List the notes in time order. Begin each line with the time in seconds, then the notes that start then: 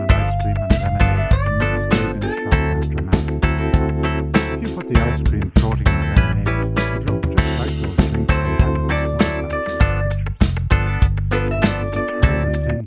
Already playing: E5
0.09 G1 F3 B3 D4 A4 F5, kick, closed hi-hat
0.40 muted clean electric guitar stroke, closed hi-hat
0.55 E5, muted clean electric guitar stroke
0.70 F1 F5, muted clean electric guitar stroke, kick, snare, closed hi-hat
0.86 muted clean electric guitar stroke
1.00 G1 F3 B3 D4 A4, kick, closed hi-hat
1.16 B3 D4 A4 E5
1.31 G1 D5, kick, closed hi-hat
1.46 muted clean electric guitar stroke
1.60 F3 B3 D4 F4 A4, closed hi-hat
1.77 muted clean electric guitar stroke
1.91 F3 B3 D4 A4, snare, closed hi-hat
1.99 C5
2.21 B3 D4 F4 A4, muted clean electric guitar stroke, closed hi-hat
2.37 muted clean electric guitar stroke
2.52 D2 F#3 C4 E4 F#4 A4, kick, closed hi-hat
2.82 muted clean electric guitar stroke, closed hi-hat
2.98 muted clean electric guitar stroke
3.12 D2 C4 E4 F#4 A4, muted clean electric guitar stroke, kick, snare, closed hi-hat
3.28 muted clean electric guitar stroke
3.43 D2 F#3 C4 E4 A4, kick, closed hi-hat
3.59 C4 E4 F#4 A4
3.73 D2 C4 E4 F#4 A4, kick, closed hi-hat
3.89 muted clean electric guitar stroke
4.03 F#3 C4 E4 A4, closed hi-hat
4.20 muted clean electric guitar stroke
4.34 F#3 C4 E4 F#4 A4, snare, closed hi-hat
4.65 muted clean electric guitar stroke, snare, closed hi-hat
4.81 muted clean electric guitar stroke
4.95 D2 F#3 C4 E4 A4, kick, closed hi-hat
5.26 muted clean electric guitar stroke, kick, closed hi-hat
5.42 muted clean electric guitar stroke
5.56 C2, muted clean electric guitar stroke, kick, snare, closed hi-hat
5.72 muted clean electric guitar stroke
5.86 D2 F#3 C4 E4 A4, kick, closed hi-hat
6.02 C4 E4 A4
6.16 A1 G3 C#4 E4 B4, kick, closed hi-hat
6.33 muted clean electric guitar stroke
6.46 G3 C#4 E4 G4 B4, closed hi-hat
6.62 muted clean electric guitar stroke
6.77 G3 C#4 E4 B4, snare
7.07 C#4 E4 G4 B4, muted clean electric guitar stroke, mid tom
7.23 muted clean electric guitar stroke, floor tom
7.37 D2 F#3 C4 E4 F#4 A4, kick, crash
7.68 muted clean electric guitar stroke, closed hi-hat
7.84 muted clean electric guitar stroke
7.98 D2 C4 E4 F#4 A4, muted clean electric guitar stroke, kick, snare, closed hi-hat
8.15 muted clean electric guitar stroke
8.29 D2 F#3 C4 E4 A4 C5, kick, closed hi-hat
8.45 C4 E4 F#4 A4
8.59 D2 C4 E4 F#4 A4 C5, kick, closed hi-hat
8.75 muted clean electric guitar stroke
8.89 F#3 C4 E4 A4 D5, closed hi-hat
9.05 muted clean electric guitar stroke
9.19 F#3 C4 E4 F#4 A4, snare, closed hi-hat
9.50 D5, muted clean electric guitar stroke, closed hi-hat
9.66 muted clean electric guitar stroke, snare
9.80 G1 F3 B3 D4 A4, kick, closed hi-hat
10.10 muted clean electric guitar stroke, closed hi-hat
10.27 muted clean electric guitar stroke
10.41 F1, muted clean electric guitar stroke, kick, snare, closed hi-hat
10.57 muted clean electric guitar stroke
10.71 G1 F3 B3 D4 A4, kick, closed hi-hat
10.87 B3 D4 A4
11.02 G1, kick, closed hi-hat
11.18 muted clean electric guitar stroke
11.31 F3 B3 D4 F4 A4 B4, closed hi-hat
11.48 E5, muted clean electric guitar stroke
11.62 F3 B3 D4 A4 D5, snare, closed hi-hat
11.92 B3 D4 F4 A4, muted clean electric guitar stroke, closed hi-hat
11.96 D5
12.09 muted clean electric guitar stroke
12.22 D2 F#3 A3 C4 E4 F#4 A4, kick, closed hi-hat
12.54 muted clean electric guitar stroke, closed hi-hat
12.70 muted clean electric guitar stroke